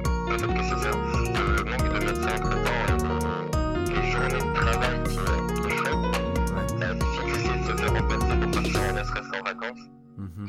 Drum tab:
HH |x--------x-----------x--x--------x--------x-----|x-----x-x-x-x-x-x-------x-----x--x-----x--------|x--------x-----------x--x--------x--------o-----|x-----x-x-x-x-x-x-------x-----x--x-----x--------|
CP |------------------------------------x-----------|------------------------x-----------------------|------------------------------------x-----------|------------------------x-----------------------|
SD |------------------------------------------r-----|---r--------------------------r-----------------|------------------------------------------r-----|---r--------------------------r-----------------|
FT |------------------------------------------------|------------------------------------------------|------------------------------------------------|------------------------------------------------|
BD |o-----------------------------o--------o--------|o-----------------------------o-----------------|o-----------------------------o-----------------|o-----------------------------o-----------------|

HH |x--------x-----------x--x--------x--------x-----|o-----------------------------------------------|
CP |------------------------------------------------|------------------------------------------------|
SD |------------------------------------------o--o--|o-----------------------------------------------|
FT |------------------------------------------------|o-----------------------------------------------|
BD |o-----------------------o--o-----o--o-----------|------------------------------------------------|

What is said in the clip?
peut-être que c'est ça, le, le, manque de médecins traitants et les, les journées de travail qu'ils font, la difficulté de se faire remplacer pour partir en ne serait-ce qu'en vacances. Mhm.